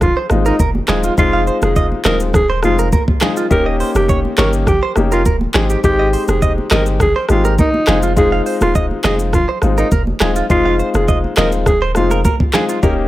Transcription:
Already playing: F1
0.01 F4, kick, cross-stick, low conga, shaker
0.17 C5
0.30 G#1 G#3 C4 D#4 F4, cross-stick, high conga, shaker
0.46 D#4 A#4, shaker
0.59 F1 A#4, kick, high conga, shaker
0.75 high conga
0.88 D#1 G#3 C4 D#4 F4 G#4, cross-stick, clap, low conga, shaker
1.03 F4, shaker
1.18 F1 G#3 C4 D#4 F4, kick, shaker
1.33 F5
1.47 C5, shaker
1.62 F1 G#4, cross-stick, high conga, shaker
1.76 D#5, kick, shaker
1.92 high conga
2.05 D#1 G#3 C4 D#4 F4 A#4 D#5, cross-stick, clap, high conga, low conga, shaker
2.20 shaker
2.33 G#4, kick, cross-stick, low conga, shaker
2.50 C5
2.63 F1 G#3 C4 D#4 F4, cross-stick, high conga, shaker
2.79 A#4, shaker
2.92 A#4, kick, high conga, shaker
3.08 kick, high conga
3.21 G#3 C4 D#4 F4 G#4, cross-stick, clap, low conga, shaker
3.37 F4, shaker
3.50 D#1 A#3 C#4 D#4 G4 A#4, kick, shaker
3.66 D#5
3.80 C5, open hi-hat, shaker
3.95 F1 G4, cross-stick, high conga, shaker
4.09 C#5, kick, shaker
4.25 high conga
4.38 G1 A#3 C#4 D#4 G4 A#4 C#5, cross-stick, clap, high conga, low conga, shaker
4.53 shaker
4.66 G4, kick, cross-stick, low conga, shaker
4.83 C5
4.96 F1 A#3 C#4 D#4 G4, cross-stick, high conga, shaker
5.12 F4 A#4, shaker
5.25 D#1 A#4, kick, high conga, shaker
5.41 high conga
5.54 G#1 G#3 C4 D#4 G4 G#4, cross-stick, clap, low conga, shaker
5.70 G4, shaker
5.84 G#1 G#3 C4 D#4 G4, kick, shaker
5.99 D#5
6.13 C5, open hi-hat, shaker
6.28 F1 G#4, cross-stick, high conga, shaker
6.42 D#5, kick, shaker
6.58 high conga
6.71 G1 G#3 C4 D#4 G4 A#4 D#5, cross-stick, clap, high conga, low conga, shaker
6.86 shaker
6.99 G#4, kick, cross-stick, low conga, shaker
7.16 C5
7.29 G#1 G#3 C4 D#4 F4 G4, cross-stick, high conga, shaker
7.45 A#4, shaker
7.58 D#4 A#4, kick, high conga, shaker
7.74 high conga
7.87 F1 G#3 C4 D#4 F4 G#4, cross-stick, clap, low conga, shaker
8.03 F4, shaker
8.16 G#3 C4 D#4 F4 G#4, kick, shaker
8.32 F5
8.46 C5, open hi-hat, shaker
8.61 D#1 F4, cross-stick, high conga, shaker
8.75 D#5, kick, shaker
8.91 high conga
9.04 F1 G#3 C4 D#4 F4 G#4 D#5, cross-stick, clap, high conga, low conga, shaker
9.19 shaker
9.33 F4, kick, cross-stick, low conga, shaker
9.49 C5
9.62 G#1 G#3 C4 D#4 F4, cross-stick, high conga, shaker
9.78 D#4 A#4, shaker
9.91 F1 A#4, kick, high conga, shaker
10.07 high conga
10.20 D#1 G#3 C4 D#4 F4 G#4, cross-stick, clap, low conga, shaker
10.36 F4, shaker
10.50 F1 G#3 C4 D#4 F4, kick, shaker
10.66 F5
10.79 C5, shaker
10.94 F1 G#4, cross-stick, high conga, shaker
11.08 D#5, kick, shaker
11.24 high conga
11.37 D#1 G#3 C4 D#4 F4 A#4 D#5, cross-stick, clap, high conga, low conga, shaker
11.52 shaker
11.66 G#4, kick, cross-stick, low conga, shaker
11.82 C5
11.95 F1 G#3 C4 D#4 F4, cross-stick, high conga, shaker
12.11 A#4, shaker
12.25 A#4, kick, high conga, shaker
12.40 kick, high conga
12.53 G#3 C4 D#4 F4 G#4, cross-stick, clap, low conga, shaker
12.69 F4, shaker
12.83 D#1 A#3 C#4 D#4 G4 A#4, kick, shaker

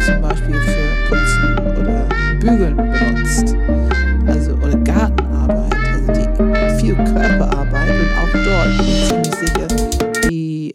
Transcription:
0.00 C5
0.08 D#1 G3 A#3 D4 D#4 F4 G4 D5
0.30 cross-stick
0.53 D5
0.67 G3 D#4 D5
1.12 G3 D#4 D5 F5
1.43 G3 D#4 D5
1.57 G3 D#4 D5, cross-stick
1.66 G3 D#4 D5
1.80 G3 D#4 D5
1.88 G1 A#3 D4 A4 F5
2.11 A#4, cross-stick
2.48 A#3 A4 F5
2.78 A#3 A4 F5
2.93 A#4
3.01 A#3 A4 F5
3.15 A#4
3.23 A#4
3.38 A#3 A4 G5
3.68 C2 A#3 D#4 G4 D5
3.91 C5, cross-stick
4.05 C5
4.28 A#3 D#4 D5
4.73 A#3 D#4 D5
4.81 A#3 D#4 D5
4.96 A#3 D#4 D5
5.18 cross-stick
5.49 F1 A3 C4 G4 D#5
5.72 A4, cross-stick
6.08 A3 G4 D#5
6.39 A3 G4 D#5
6.54 A4
6.62 A3 G4 D#5
6.99 A3 G4 F5
7.21 C5
7.29 D#1 G3 A#3 D4 D#4 F4 D5
7.52 cross-stick
7.74 D5
7.89 G3 D#4 D5
8.20 reverse cymbal
8.34 G3 D#4 D5 F5
8.65 G3 D#4 D5
8.79 G3 D#4 D5, cross-stick
8.87 G3 D#4 D5
9.02 G3 D#4 D5
9.10 A#3 D4 F4 A4 F5, kick
9.24 closed hi-hat
9.32 A#4, cross-stick, open hi-hat
9.47 G1, closed hi-hat
9.55 kick, cross-stick
9.69 G1 A#3 A4 F5, closed hi-hat
9.78 open hi-hat
9.92 C2, closed hi-hat
10.00 A#3 A4 F5, kick
10.14 A#4, closed hi-hat
10.23 G1 A#3 A4 F5, open hi-hat

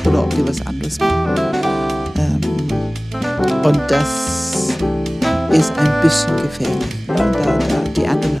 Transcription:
0.03 E2 D3 G3 C4 F#4, ride
0.31 F#3 B3 E4 A4, cross-stick, hi-hat pedal, ride
0.47 ride
0.56 C2, ride
0.83 hi-hat pedal, ride
0.92 D2
0.99 B1 E4 G4, ride
1.10 E2, ride
1.25 D3 G3 B3 C4 D4 F#4
1.36 C4 E4, cross-stick, hi-hat pedal, ride
1.52 D4 F#4, muted upright bass stroke, snare
1.61 C2 D3 G3 E4 G4, ride
1.65 C4 F#5
1.89 hi-hat pedal, ride
2.05 E2, ride
2.16 E2, ride
2.42 F#3 B3 E4 A4, cross-stick, hi-hat pedal, ride
2.59 ride
2.68 A1 E3 A3 D4 G4, ride
2.96 hi-hat pedal, ride
3.11 A3 C4, ride
3.21 E1 B3 D4, snare, ride
3.36 D3 G3 C4 D4 F#4, kick
3.47 C4 E4, cross-stick, hi-hat pedal, ride
3.63 ride
3.73 C2 B3, ride
3.78 D4
3.90 A3 C4
4.00 hi-hat pedal, ride
4.15 muted upright bass stroke, ride
4.27 E2, ride
4.53 D3 G3 C4 F#4, cross-stick, hi-hat pedal, ride
4.69 snare, ride
4.79 C2 E3 A3 D4 G4, ride
5.06 hi-hat pedal, ride
5.21 A#1 C4 E4, snare, ride
5.31 E2
5.49 E3 G3 A3 B3 D4 G4
5.59 A3 C4, cross-stick, hi-hat pedal, ride
5.67 D2
5.75 B1 B3 D4, ride
5.84 A1, ride
6.12 hi-hat pedal, ride
6.27 F#3 B3 E4 A4, ride
6.37 E1, ride
6.64 D3 G3 C4 F#4, cross-stick, hi-hat pedal, ride
6.73 A1
6.81 A#1, snare, ride
6.90 A1, ride
7.07 C4 G4 A4 C5, muted upright bass stroke
7.15 B1 D#5, hi-hat pedal, ride
7.20 E4 B4 C5 E5
7.33 D4 A4 B4 D5, ride
7.43 C2 E3 A3 D4 G4 C5, ride
7.47 E4 B4 E5
7.59 snare
7.69 D2 E3 A3 D4 G4, snare, hi-hat pedal, ride
7.86 kick, ride
7.96 E2 F3 A#3 D#4 G#4, ride
8.12 E3 A3 D4 G4, muted upright bass stroke
8.22 C2, snare, hi-hat pedal, ride

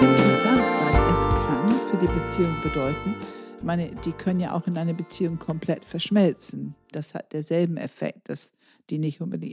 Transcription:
Already playing: F3 A#3 C4 D4 F4 G4 A4 C5 D5 F5 G5 A5
0.01 C3 A4
0.17 snare, closed hi-hat, high conga
0.40 muted conga
0.55 F3 A#3 C4 D4 A4, closed hi-hat, high conga, low conga
0.60 F4
0.78 snare
0.92 G1 G3 A#3 D4 F4 G4 A4 F5 A5, kick, closed hi-hat, muted conga
0.99 G4
1.31 kick, closed hi-hat
1.54 muted fingered electric bass stroke
1.68 snare, closed hi-hat, muted conga, high conga
1.88 muted conga
2.07 A1 G3 A#3 D4 F4 A4, kick, closed hi-hat, low conga
2.44 closed hi-hat
2.66 kick, muted conga
2.82 G1 G3 A#3 D4 F4 A4, closed hi-hat, high conga
3.05 G2, high conga
3.20 snare, closed hi-hat, muted conga, high conga
3.58 F1, closed hi-hat, high conga, low conga
3.82 snare
3.96 G1 G3 A#3 D4 F4 A4, kick, closed hi-hat, muted conga
4.35 closed hi-hat
4.58 muted fingered electric bass stroke
4.72 snare, closed hi-hat, muted conga, high conga
4.79 F4
5.11 A1 G3 A#3 D4 F4 A4, closed hi-hat, high conga, low conga
5.30 kick, low conga
5.35 E4
5.48 G2, kick, closed hi-hat
5.52 D4
5.73 F4
5.86 G1 G3 A#3 D4 F4 G4 A#4, kick, closed hi-hat, high conga
6.08 high conga
6.24 A1, snare, closed hi-hat, muted conga, high conga
6.48 muted conga
6.63 F1 G3 A#3 D4 F4 A4, snare, closed hi-hat, high conga, low conga
6.85 snare

